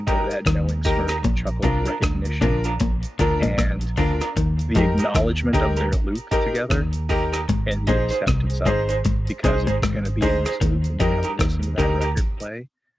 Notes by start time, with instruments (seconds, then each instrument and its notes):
0.07 upright piano D#4 G4 A#4, clean electric guitar D#4 G4 A#4, kick, closed hi-hat, cabasa
0.31 closed hi-hat, cabasa
0.46 fingered electric bass D#2, clean electric guitar D#3, kick, cross-stick, closed hi-hat, cabasa
0.69 closed hi-hat, cabasa
0.85 upright piano D#4 G4 A#4, clean electric guitar D#4 G4 A#4, kick, open hi-hat, cabasa
1.08 clean electric guitar D#4 G4 A#4, cross-stick, closed hi-hat, cabasa
1.24 fingered electric bass A#1, clean electric guitar A#2, kick, closed hi-hat, cabasa
1.47 closed hi-hat, cabasa
1.63 fingered electric bass C2, clean electric guitar C3 D4 F4 A#4, upright piano D4 F4 A#4, kick, closed hi-hat, cabasa
1.86 clean electric guitar D4 F4 A#4, closed hi-hat, cabasa
2.02 fingered electric bass D2, clean electric guitar D3, kick, cross-stick, closed hi-hat, cabasa
2.25 upright piano F4 A#4, closed hi-hat, cabasa
2.41 fingered electric bass A#1, clean electric guitar A#2 D4 F4 A#4, upright piano D4 F4 A#4, kick, closed hi-hat, cabasa
2.64 clean electric guitar D4 F4 A#4, closed hi-hat, cabasa
2.80 fingered electric bass A#1, clean electric guitar A#2, kick, closed hi-hat, cabasa
3.03 closed hi-hat, cabasa
3.19 fingered electric bass D2, clean electric guitar D3 D4 F4 A#4, upright piano D4 F4 A#4, kick, closed hi-hat, cabasa
3.42 fingered electric bass A#1, clean electric guitar A#2, closed hi-hat, cabasa
3.58 fingered electric bass A#1, clean electric guitar A#2, kick, cross-stick, closed hi-hat, cabasa
3.81 closed hi-hat, cabasa
3.97 fingered electric bass D2, clean electric guitar D3 D4 F4 A#4, upright piano D4 F4 A#4, kick, open hi-hat, cabasa
4.21 clean electric guitar D4 F4 A#4, cross-stick, closed hi-hat, cabasa
4.37 fingered electric bass D#2, clean electric guitar D#3, kick, closed hi-hat, cabasa
4.59 closed hi-hat, cabasa
4.75 fingered electric bass F2, clean electric guitar F3 D#4 G4 A#4, upright piano D#4 G4 A#4, kick, closed hi-hat, cabasa
4.98 clean electric guitar D#4 G4 A#4, closed hi-hat, cabasa
5.15 fingered electric bass D#2, clean electric guitar D#3, kick, cross-stick, closed hi-hat, cabasa
5.37 closed hi-hat, cabasa
5.53 fingered electric bass D2, clean electric guitar D3 D#4 G4 A#4, upright piano D#4 G4 A#4, kick, closed hi-hat, cabasa
5.77 clean electric guitar D#4 G4 A#4, closed hi-hat, cabasa
5.92 kick, closed hi-hat, cabasa
6.15 closed hi-hat, cabasa
6.31 clean electric guitar D#4 G4 A#4, upright piano D#4 G4 A#4, kick, closed hi-hat, cabasa
6.55 closed hi-hat, cabasa
6.70 fingered electric bass D#2, clean electric guitar D#3, kick, cross-stick, closed hi-hat, cabasa
6.93 closed hi-hat, cabasa
7.09 clean electric guitar D#4 G4 A#4, upright piano D#4 G4 A#4, kick, open hi-hat, cabasa
7.33 clean electric guitar D#4 G4 A#4, cross-stick, closed hi-hat, cabasa
7.49 fingered electric bass G#1, clean electric guitar G#2, kick, closed hi-hat, cabasa
7.71 closed hi-hat, cabasa
7.87 fingered electric bass A#1, clean electric guitar A#2 D#4 G#4 C5, upright piano D#4 G#4 C5, kick, closed hi-hat, cabasa
8.10 clean electric guitar D#4 G#4 C5, closed hi-hat, cabasa
8.27 fingered electric bass C2, clean electric guitar C3, kick, cross-stick, closed hi-hat, cabasa
8.50 upright piano G#4 C5, closed hi-hat, cabasa
8.65 fingered electric bass G#1, clean electric guitar G#2 D#4 G#4 C5, upright piano D#4 G#4 C5, kick, closed hi-hat, cabasa
8.89 clean electric guitar D#4 G#4 C5, closed hi-hat, cabasa
9.05 fingered electric bass G#1, clean electric guitar G#2, kick, closed hi-hat, cabasa
9.27 closed hi-hat, cabasa
9.43 fingered electric bass C2, clean electric guitar C3 D#4 G#4 C5, upright piano D#4 G#4 C5, kick, closed hi-hat, cabasa
9.67 fingered electric bass G#1, clean electric guitar G#2 D#4 G#4 C5, closed hi-hat, cabasa
9.82 fingered electric bass G#1, clean electric guitar G#2, kick, cross-stick, closed hi-hat, cabasa
10.05 closed hi-hat, cabasa
10.21 fingered electric bass D2, clean electric guitar D3 D#4 G#4 C5, upright piano D#4 G#4 C5, kick, open hi-hat, cabasa
10.45 clean electric guitar D#4 G#4 C5, cross-stick, closed hi-hat, cabasa
10.61 fingered electric bass D#2, clean electric guitar D#3, kick, closed hi-hat, cabasa
10.84 closed hi-hat, cabasa
10.99 fingered electric bass F2, clean electric guitar F3 D#4 G4 A#4, upright piano D#4 G4 A#4, kick, closed hi-hat, cabasa
11.23 clean electric guitar D#4 G4 A#4, closed hi-hat, cabasa
11.39 fingered electric bass D#2, clean electric guitar D#3, kick, cross-stick, closed hi-hat, cabasa
11.63 closed hi-hat, cabasa
11.77 fingered electric bass D2, clean electric guitar D3 D#4 G4 A#4, upright piano D#4 G4 A#4, kick, closed hi-hat, cabasa
12.01 clean electric guitar D#4 G4 A#4, closed hi-hat, cabasa
12.17 kick, closed hi-hat, cabasa
12.40 closed hi-hat, cabasa